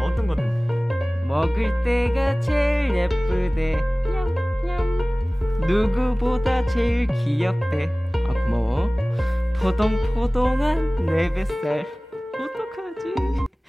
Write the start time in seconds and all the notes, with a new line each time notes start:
Already playing: A#1 C5
0.17 A#1
0.38 A#2 C#5
0.69 A#4
0.90 F2 C5
1.01 C#5
1.43 A#1 A#4
1.64 C5
2.06 A#1 A#4
2.27 A#2 C#5
2.47 A#1 C5
2.90 A#4
3.10 F1 A4
3.31 F1 A#4
3.52 D#1
3.73 F1 C5
4.05 A4
4.26 F2 A#4
4.36 C5
4.52 F1
4.78 F1 A4
4.99 A#4
5.20 F2
5.31 F1
5.41 F1 A4
5.62 C5
5.83 F1 A#4
6.25 A4
6.46 A#1 A#4
6.67 A#1 C5
6.88 A#1
7.09 A#2 C#5
7.40 A#4
7.61 F2 C5
7.72 C#5
8.14 A#1 A#4
8.35 C5
8.77 A#1 A#4
8.98 A#2 C#5
9.19 A#1 C5
9.61 A#4
9.82 F1 A4
10.03 F1 A#4
10.24 D#1
10.45 F1 C5
10.76 A4
10.97 F2 A#4
11.08 C5
11.23 F1
11.49 A4
11.70 A#4
12.12 A4
12.33 C5
12.55 A#4
12.96 A4
13.15 A#1 C4 C#4 A#5
13.20 A#4
13.38 A#1 C6